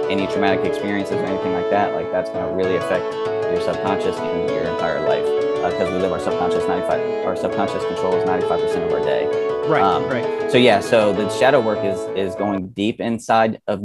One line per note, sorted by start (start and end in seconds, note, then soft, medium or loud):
0.00 0.18 B3 medium
0.00 0.19 A4 medium
0.00 1.42 D5 medium
0.00 0.85 E5 medium
0.00 0.28 F#5 medium
0.05 0.19 A3 soft
0.05 0.18 D4 soft
0.05 0.19 F#4 soft
0.05 0.20 B4 medium
0.05 0.81 B4 medium
0.18 0.36 E2 medium
0.18 0.36 B2 medium
0.18 0.36 E3 medium
0.18 0.36 G#3 medium
0.18 0.34 A3 medium
0.18 0.35 D4 medium
0.18 0.35 E4 medium
0.18 0.37 A4 medium
0.18 0.43 A4 medium
0.33 0.47 G#3 medium
0.33 0.50 D4 medium
0.33 0.50 E4 medium
0.33 0.50 G#4 medium
0.33 0.68 G#4 medium
0.37 0.50 E3 soft
0.37 0.50 G#3 soft
0.47 0.66 E2 medium
0.47 0.66 B2 medium
0.47 0.67 E3 medium
0.47 0.64 F#3 medium
0.47 0.66 G#3 medium
0.47 0.65 D4 medium
0.47 0.65 E4 medium
0.47 0.66 F#4 medium
0.47 2.94 F#4 medium
0.64 0.79 E3 soft
0.64 0.79 G#3 medium
0.64 0.80 G#3 soft
0.64 0.81 D4 medium
0.64 0.80 E4 medium
0.64 0.81 G#4 medium
0.64 1.12 G#4 medium
0.79 0.97 E3 soft
0.79 0.97 G#3 medium
0.79 0.87 B3 medium
0.79 0.96 D4 soft
0.79 0.96 E4 medium
0.79 1.12 B4 medium
0.79 2.80 B4 medium
0.88 0.98 B3 medium
0.97 1.11 E3 soft
0.97 1.11 G#3 soft
0.97 1.10 B3 medium
0.97 1.11 D4 soft
0.97 1.11 E4 medium
1.10 1.28 E2 medium
1.10 1.28 B2 medium
1.10 1.28 E3 medium
1.10 1.28 G#3 medium
1.10 1.27 D4 medium
1.10 1.26 E4 medium
1.10 1.30 G#4 medium
1.10 1.19 G#4 medium
1.27 1.41 E3 soft
1.27 1.41 G#3 soft
1.27 2.29 A3 medium
1.27 1.42 D4 soft
1.27 1.41 E4 soft
1.27 2.34 A4 medium
1.27 2.92 A4 medium
1.41 1.58 A2 medium
1.41 1.58 E3 medium
1.41 1.58 A3 medium
1.41 1.57 C#4 medium
1.41 1.56 E4 medium
1.58 1.71 A3 soft
1.58 1.71 C#4 medium
1.58 1.72 E4 medium
1.72 1.88 A2 medium
1.72 1.88 E3 medium
1.72 1.88 A3 medium
1.72 1.88 C#4 medium
1.72 1.86 E4 medium
1.88 2.01 A3 medium
1.88 2.02 E4 medium
2.02 2.19 E3 medium
2.02 2.19 A3 soft
2.02 2.18 C#4 medium
2.02 2.17 E4 medium
2.18 2.33 A3 soft
2.18 2.34 C#4 medium
2.18 2.33 E4 soft
2.34 2.50 A2 medium
2.34 2.50 E3 medium
2.34 2.50 A3 medium
2.34 2.50 C#4 medium
2.34 2.50 E4 medium
2.51 2.64 A3 soft
2.51 2.64 C#4 soft
2.51 2.64 E4 medium
2.63 2.80 A2 medium
2.63 2.81 E3 medium
2.63 2.81 A3 medium
2.63 2.80 C#4 medium
2.63 2.81 C#4 medium
2.63 2.80 E4 medium
2.63 2.83 C#5 medium
2.63 4.47 C#5 loud
2.80 2.95 A3 soft
2.80 2.94 B3 medium
2.80 2.96 C#4 medium
2.80 2.95 E4 medium
2.80 4.17 B4 medium
2.80 2.97 B4 medium
2.93 3.11 E3 medium
2.93 3.11 A3 medium
2.93 3.12 A3 medium
2.93 3.10 A4 loud
2.93 3.11 A4 medium
2.97 3.11 C#4 medium
2.97 3.09 E4 medium
3.10 3.25 A3 medium
3.10 3.25 A3 soft
3.10 3.25 C#4 soft
3.10 3.25 E4 medium
3.10 3.48 A4 medium
3.10 3.27 A4 medium
3.25 3.42 A2 medium
3.25 3.42 E3 medium
3.25 3.40 F#3 medium
3.25 3.42 A3 medium
3.25 3.41 C#4 medium
3.25 3.40 E4 medium
3.25 3.74 F#4 medium
3.25 3.42 F#4 medium
3.41 3.55 G#3 medium
3.41 3.54 A3 soft
3.41 3.55 C#4 soft
3.41 3.55 E4 soft
3.41 3.58 G#4 medium
3.41 3.62 G#4 medium
3.55 3.71 E3 medium
3.55 3.71 A3 medium
3.55 3.71 C#4 medium
3.55 3.69 E4 medium
3.55 3.73 A4 medium
3.55 3.92 A4 medium
3.71 3.87 F#3 medium
3.71 3.85 A3 soft
3.71 3.85 C#4 soft
3.71 3.84 E4 soft
3.71 3.86 F#4 medium
3.71 6.18 F#4 medium
3.84 4.01 E2 medium
3.84 4.01 B2 medium
3.84 4.02 E3 medium
3.84 4.01 G#3 medium
3.84 4.02 G#3 medium
3.84 4.00 B3 medium
3.84 3.99 E4 medium
3.84 3.92 G#4 loud
3.84 4.04 G#4 medium
4.01 4.15 E3 soft
4.01 4.15 G#3 medium
4.01 4.16 A3 medium
4.01 4.16 B3 medium
4.01 4.16 E4 medium
4.01 4.19 A4 medium
4.01 5.06 A4 medium
4.16 4.33 E3 medium
4.16 4.33 G#3 medium
4.16 4.45 B3 medium
4.16 4.32 B3 medium
4.16 4.31 E4 medium
4.16 4.63 B4 medium
4.16 4.50 B4 medium
4.32 4.47 E3 soft
4.32 4.46 G#3 soft
4.32 4.47 B3 soft
4.32 4.47 E4 medium
4.47 4.63 E2 medium
4.47 4.63 B2 medium
4.47 4.64 E3 medium
4.47 4.63 G#3 medium
4.47 4.64 B3 medium
4.47 4.63 C#4 loud
4.47 4.63 E4 medium
4.47 4.54 C#5 medium
4.47 4.66 C#5 medium
4.63 4.76 E3 soft
4.63 4.77 G#3 soft
4.63 4.78 B3 soft
4.63 4.79 B3 medium
4.63 4.78 E4 medium
4.63 6.21 B4 loud
4.63 4.81 B4 medium
4.77 4.94 E3 medium
4.77 4.94 G#3 medium
4.77 4.94 B3 medium
4.77 5.07 E4 medium
4.77 4.92 E4 medium
4.77 5.68 E5 loud
4.77 5.07 E5 medium
4.94 5.08 E3 soft
4.94 5.08 G#3 soft
4.94 5.08 B3 soft
4.94 5.08 E4 soft
5.06 5.25 D3 medium
5.06 5.25 A3 medium
5.06 5.24 D4 medium
5.06 5.23 F#4 medium
5.06 5.12 A4 loud
5.06 5.23 A4 medium
5.11 5.25 A3 medium
5.24 5.39 A3 medium
5.24 5.38 A3 soft
5.24 5.39 D4 medium
5.24 5.39 F#4 medium
5.24 6.28 A4 medium
5.24 5.40 A4 medium
5.37 5.55 D3 medium
5.37 5.55 A3 medium
5.37 5.54 D4 medium
5.37 5.53 F#4 medium
5.37 5.60 C#5 loud
5.37 5.57 C#5 medium
5.41 5.57 C#4 medium
5.54 5.67 A3 soft
5.54 5.68 D4 medium
5.54 5.69 F#4 medium
5.54 5.86 D5 medium
5.54 5.70 D5 medium
5.68 5.85 D3 medium
5.68 5.85 A3 medium
5.68 5.85 D4 medium
5.68 5.85 E4 medium
5.68 5.85 F#4 medium
5.68 7.41 E5 medium
5.68 5.87 E5 loud
5.86 5.99 A3 soft
5.86 5.99 D4 soft
5.86 6.00 D4 medium
5.86 6.00 F#4 medium
5.86 6.00 D5 medium
5.86 6.05 D5 loud
5.98 6.15 D3 medium
5.98 6.16 A3 medium
5.98 6.22 C#4 medium
5.98 6.15 D4 medium
5.98 6.14 F#4 medium
5.98 6.25 C#5 medium
5.98 6.51 C#5 medium
6.15 6.29 A3 soft
6.15 6.30 D4 soft
6.15 6.30 F#4 medium
6.21 6.30 B3 medium
6.21 6.60 B4 medium
6.21 6.29 B4 medium
6.29 6.46 E2 medium
6.29 6.46 B2 medium
6.29 6.46 E3 medium
6.29 6.46 A3 medium
6.29 6.52 A3 medium
6.29 6.45 B3 medium
6.29 6.45 E4 medium
6.29 6.74 A4 loud
6.29 6.55 A4 medium
6.46 6.59 E3 medium
6.46 6.60 A3 soft
6.46 6.60 B3 soft
6.46 6.60 E4 medium
6.52 6.60 C#4 medium
6.52 7.49 C#5 medium
6.52 6.60 C#5 medium
6.60 6.77 E3 medium
6.60 6.77 A3 medium
6.60 6.88 B3 medium
6.60 6.77 B3 medium
6.60 6.75 E4 medium
6.60 7.66 B4 medium
6.60 6.78 B4 medium
6.74 6.91 A3 medium
6.74 6.90 B3 soft
6.74 6.91 E4 medium
6.74 6.95 A4 medium
6.74 6.91 A4 medium
6.79 6.91 E3 soft
6.89 7.07 E2 medium
6.89 7.07 B2 medium
6.89 7.07 E3 medium
6.89 7.34 G#3 medium
6.89 7.07 G#3 medium
6.89 7.07 B3 medium
6.89 7.06 E4 medium
6.89 7.86 G#4 medium
6.89 7.24 G#4 medium
7.07 7.20 E3 soft
7.07 7.20 G#3 soft
7.07 7.22 B3 soft
7.07 7.21 E4 soft
7.21 7.37 E3 medium
7.21 7.37 G#3 medium
7.21 7.37 B3 medium
7.21 7.36 E4 medium
7.21 7.38 B4 medium
7.37 7.50 E3 soft
7.37 7.52 G#3 medium
7.37 7.52 B3 soft
7.37 7.51 E4 medium
7.49 7.68 A2 medium
7.49 7.67 E3 medium
7.49 7.68 A3 medium
7.49 7.67 C#4 medium
7.49 7.68 C#4 medium
7.49 7.67 E4 medium
7.49 9.30 C#5 medium
7.49 7.70 C#5 medium
7.67 7.80 A3 soft
7.67 7.81 B3 medium
7.67 7.80 C#4 medium
7.67 7.82 E4 medium
7.67 9.02 B4 medium
7.67 7.84 B4 medium
7.80 7.97 E3 medium
7.80 7.98 A3 medium
7.80 7.95 A3 medium
7.80 7.97 C#4 medium
7.80 7.96 E4 medium
7.80 7.86 A4 medium
7.80 8.14 A4 medium
7.96 8.10 A3 medium
7.96 8.11 A3 soft
7.96 8.11 C#4 soft
7.96 8.12 E4 soft
7.96 8.35 A4 medium
8.11 8.28 A2 medium
8.11 8.28 E3 medium
8.11 8.26 F#3 medium
8.11 8.28 A3 medium
8.11 8.28 C#4 medium
8.11 8.28 E4 medium
8.11 8.58 F#4 medium
8.11 8.29 F#4 medium
8.27 8.40 G#3 medium
8.27 8.42 A3 soft
8.27 8.42 C#4 soft
8.27 8.43 E4 soft
8.27 8.45 G#4 medium
8.27 8.48 G#4 medium
8.41 8.58 E3 medium
8.41 8.58 A3 medium
8.41 8.59 A3 medium
8.41 8.59 C#4 medium
8.41 8.58 E4 medium
8.41 8.77 A4 medium
8.41 8.75 A4 medium
8.58 8.72 F#3 medium
8.58 8.72 A3 soft
8.58 8.73 C#4 soft
8.58 8.73 E4 soft
8.58 8.64 F#4 medium
8.71 8.89 D3 medium
8.71 8.90 G#3 medium
8.71 8.89 A3 medium
8.71 8.89 D4 medium
8.71 8.89 F#4 medium
8.71 8.95 G#4 loud
8.71 8.92 G#4 medium
8.89 9.02 A3 medium
8.89 9.04 A3 soft
8.89 9.04 D4 medium
8.89 9.03 F#4 medium
8.89 9.62 A4 medium
8.89 9.06 A4 medium
9.03 9.20 D3 medium
9.03 9.20 A3 medium
9.03 9.32 B3 medium
9.03 9.19 D4 medium
9.03 9.19 F#4 medium
9.03 9.48 B4 medium
9.03 9.34 B4 medium
9.20 9.32 A3 soft
9.20 9.33 D4 medium
9.20 9.33 F#4 medium
9.31 9.49 D3 medium
9.31 9.49 A3 medium
9.31 9.48 C#4 medium
9.31 9.50 D4 medium
9.31 9.49 F#4 medium
9.31 11.22 C#5 medium
9.35 9.52 C#5 medium
9.49 9.63 A3 soft
9.49 9.62 B3 medium
9.49 9.64 D4 soft
9.49 9.64 F#4 soft
9.49 9.93 B4 medium
9.49 9.65 B4 medium
9.62 9.79 D3 medium
9.62 9.73 A3 medium
9.62 9.80 A3 medium
9.62 9.79 D4 medium
9.62 9.78 F#4 medium
9.62 10.08 A4 medium
9.62 9.95 A4 medium
9.75 9.83 A3 medium
9.79 9.94 A3 soft
9.79 9.94 D4 soft
9.79 9.93 F#4 soft
9.85 9.91 A3 medium
9.92 10.10 E2 medium
9.92 10.10 B2 medium
9.92 10.10 E3 medium
9.92 10.11 G#3 medium
9.92 10.08 B3 medium
9.92 11.00 B4 medium
9.92 10.11 B4 medium
9.96 10.10 B3 medium
9.96 10.09 E4 medium
10.08 10.22 E3 soft
10.08 10.23 G#3 soft
10.08 10.25 A3 medium
10.08 10.24 B3 medium
10.08 10.24 E4 medium
10.08 10.29 A4 medium
10.08 10.27 A4 medium
10.23 10.40 E3 medium
10.23 10.38 G#3 medium
10.23 10.40 G#3 medium
10.23 10.40 B3 medium
10.23 10.39 E4 medium
10.23 10.38 G#4 medium
10.23 10.54 G#4 medium
10.38 10.53 G#3 medium
10.38 10.54 G#3 soft
10.38 10.54 B3 soft
10.38 10.54 E4 medium
10.38 10.84 G#4 medium
10.43 10.53 E3 soft
10.52 10.70 E2 medium
10.52 10.71 B2 medium
10.52 10.69 E3 medium
10.52 10.71 E3 medium
10.52 10.70 G#3 medium
10.52 10.70 B3 medium
10.52 12.58 E4 medium
10.52 10.62 E4 medium
10.52 10.69 E4 medium
10.70 10.84 E3 soft
10.70 10.86 F#3 medium
10.70 10.85 G#3 soft
10.70 10.85 B3 soft
10.70 10.84 E4 soft
10.70 12.58 F#4 medium
10.70 10.87 F#4 medium
10.84 11.01 E3 medium
10.84 11.02 G#3 medium
10.84 11.01 G#3 medium
10.84 11.00 B3 medium
10.84 10.99 E4 medium
10.84 11.22 G#4 medium
10.84 11.04 G#4 medium
11.00 11.15 E3 soft
11.00 11.15 G#3 soft
11.00 11.13 B3 medium
11.00 11.15 B3 soft
11.00 11.15 E4 medium
11.00 11.07 B4 medium
11.00 11.17 B4 medium
11.13 11.32 A2 medium
11.13 11.32 E3 medium
11.13 12.01 A3 medium
11.13 11.32 A3 medium
11.13 11.32 C#4 medium
11.13 11.30 E4 medium
11.13 12.58 A4 medium
11.13 12.06 A4 medium
11.32 11.45 A3 soft
11.32 11.45 C#4 medium
11.32 11.45 E4 soft
11.46 11.62 E3 medium
11.46 11.62 A3 medium
11.46 11.62 C#4 medium
11.46 11.61 E4 medium
11.62 11.74 A3 soft
11.62 11.75 C#4 medium
11.62 11.75 E4 medium
11.74 11.91 A2 medium
11.74 11.92 E3 medium
11.74 11.91 A3 medium
11.74 11.92 C#4 medium
11.74 11.90 E4 medium
11.92 12.06 A3 soft
11.92 12.06 C#4 soft
11.92 12.06 E4 medium
12.06 12.22 E3 medium
12.06 12.23 A3 medium
12.06 12.23 C#4 medium
12.06 12.22 E4 medium
12.23 12.36 A3 soft
12.23 12.36 C#4 soft
12.23 12.36 E4 soft
12.36 12.52 A2 medium
12.36 12.52 E3 medium
12.36 12.53 A3 medium
12.36 12.52 C#4 medium
12.36 12.51 E4 medium
12.36 12.58 C#5 medium
12.53 12.58 A3 soft
12.53 12.58 C#4 soft
12.53 12.58 E4 soft
12.53 12.58 B4 medium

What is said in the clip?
any traumatic experiences or anything like that, like that's going to really affect your subconscious and your entire life because uh, we live our subconscious 95 our subconscious controls 95% of our day right um, right so yeah so the shadow work is is going deep inside of